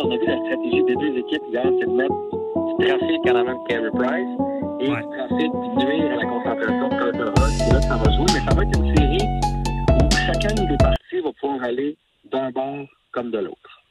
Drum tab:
CC |------------------------------------------------|------------------------------------------------|------------------------------------------------|------------------------------------------------|
HH |------------------------------------------------|------------------------------------------------|------------------------------------------------|------------------------------------------------|
SD |------------------------------------------------|------------------------------------------------|------------------------------------------------|------------------------------------------------|
BD |------------------------------------------------|------------------------------------------------|------------------------------------------------|------------------------------------------------|

CC |x-----------------------------------------------|------------------------------------------------|
HH |x-----x-----x-----------x-----x-----x-----x-----|x-----o-----x-----------x-----x-x-x-x-----x-----|
SD |------------------------o-----------------------|------------------------o-----------------------|
BD |o--------o--------o-----------o-----------o-----|------------------o--o--------------------o-----|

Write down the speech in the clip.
On a vu la stratégie des deux équipes hier, c'est de mettre du trafic en avant de Carey Price et du trafic puis nuire à la concentration de Carter Hart. C'est là que ça va jouer. Mais ça va être une série où chacune des parties va pouvoir aller d'un bord comme de l'autre.